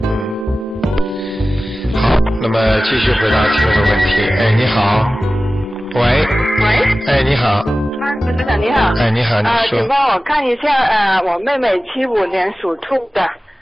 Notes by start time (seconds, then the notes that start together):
0.03 A1 A3 E4 G4 C5
0.47 C2
0.75 G1
0.84 G1 G3 D4 F#4 A#4
0.93 B4
1.40 G1
1.67 B1
1.84 B1
1.93 A1 A3 E4 G4 C5
2.66 G1
2.93 G1
3.03 G1
3.30 D2 A3 D4 F#4 C5
3.58 D2 A5
3.75 D2
3.85 G1 G3 D4 F#4 B4 F#5
4.02 F#1
4.30 G1
4.40 A1 A3 E4 G4 C5
4.67 A1
4.94 C2
5.21 G1 G3 D4 F#4 B4
6.03 G1
6.30 A1 A3 E4 G4 B4
6.39 C5
6.58 A1
6.85 A1
7.12 C2
7.66 D2 A3 D4 F#4 C5
8.21 E2 C5 F#5
8.38 B4 E5
8.48 D2 A4 D5
8.65 F#4 C5
8.76 A1 A3 E4 G4 C5